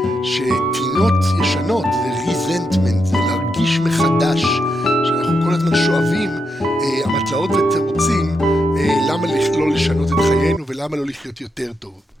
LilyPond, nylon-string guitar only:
\new Staff \with { instrumentName = "Nylon-string guitar" } { \time 2/4 \key b \minor \tempo 4 = 68 b,8 <b d' a'>8 fis,8 <b d' a'>8 | b,8 <b d' a'>8 fis,8 <b d' a'>8 | e8 <d' e' gis'>8 b,8 <d' e' gis'>8 | e8 <d' e' gis'>8 b,8 <d' e' gis'>8 |
a,8 <d' g' a'>8 e,8 <d' g' a'>8 | a,8 <d' g' a'>8 e,8 <d' g' a'>8 | }